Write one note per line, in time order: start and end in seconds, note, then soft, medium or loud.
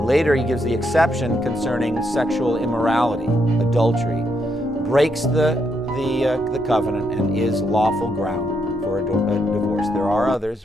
0.00 1.24 F1 medium
0.00 1.24 F2 medium
0.00 0.26 C3 soft
0.00 0.26 G3 soft
0.00 0.12 G#3 medium
0.00 0.14 C5 medium
0.00 0.37 F5 soft
0.00 0.83 G#5 soft
0.14 0.51 C5 soft
0.26 0.81 C3 soft
0.37 0.74 F5 medium
0.60 1.15 G#3 soft
0.60 0.97 F4 soft
0.83 1.20 G#5 medium
0.95 1.29 C3 soft
1.07 1.28 C5 medium
1.29 3.24 G#1 medium
1.29 3.25 G#2 medium
1.29 1.56 C5 medium
1.46 1.61 D#4 medium
1.62 1.78 D#4 medium
1.62 1.89 C5 medium
1.80 1.95 D#4 medium
1.96 2.12 D#4 medium
1.96 2.23 G#5 medium
2.13 2.39 C4 soft
2.13 2.28 D#4 medium
2.29 2.45 D#4 medium
2.29 2.56 C5 medium
2.47 2.62 D4 medium
2.47 2.62 D#4 medium
2.63 2.79 D4 soft
2.63 2.78 D#4 medium
2.80 3.06 C4 medium
2.80 3.05 D#4 medium
2.96 3.22 C5 medium
3.11 3.28 D#4 medium
3.27 5.19 A#1 medium
3.27 5.19 A#2 medium
3.27 3.54 A#4 medium
3.45 3.71 D4 medium
3.61 3.87 A#4 medium
3.76 4.03 D4 medium
3.94 4.20 F5 medium
4.10 4.36 D4 medium
4.27 4.53 A#4 medium
4.43 4.69 D4 medium
4.59 4.75 C4 soft
4.75 5.01 D4 medium
4.91 5.17 A#4 medium
5.08 5.24 D4 soft
5.23 7.15 B1 medium
5.23 7.15 B2 medium
5.23 5.50 D#5 medium
5.40 5.66 F#4 medium
5.56 5.82 D#5 medium
5.73 5.98 F#4 medium
5.88 6.14 B5 medium
6.04 6.31 D#4 medium
6.04 6.31 F#4 medium
6.21 6.47 D#5 medium
6.37 6.64 F#4 medium
6.54 6.70 F4 medium
6.70 6.96 D#4 medium
6.70 6.96 F#4 medium
6.86 7.12 D#5 medium
7.03 7.19 F#4 medium
7.19 9.09 G1 medium
7.19 9.09 G2 medium
7.19 7.45 D5 medium
7.36 7.61 F4 medium
7.52 7.78 D5 medium
7.68 7.94 F4 medium
7.85 8.10 A#5 medium
8.01 8.26 F4 medium
8.17 8.43 D5 medium
8.34 8.59 F4 medium
8.50 8.65 D#4 medium
8.67 8.91 F4 medium
8.82 9.07 D5 medium
8.98 9.14 F4 medium
9.12 10.34 G#1 medium
9.12 10.34 G#2 medium
9.12 9.39 C5 medium
9.30 9.55 D#4 medium
9.47 9.72 C5 medium
9.63 9.88 D#4 medium
9.78 10.04 G#5 medium
9.95 10.20 D#4 medium
10.11 10.34 C5 medium
10.27 10.34 D#4 medium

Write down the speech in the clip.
later he gives the exception concerning sexual immorality, adultery, breaks the, the, uh, the covenant, and is lawful ground for a, do- a divorce. There are others,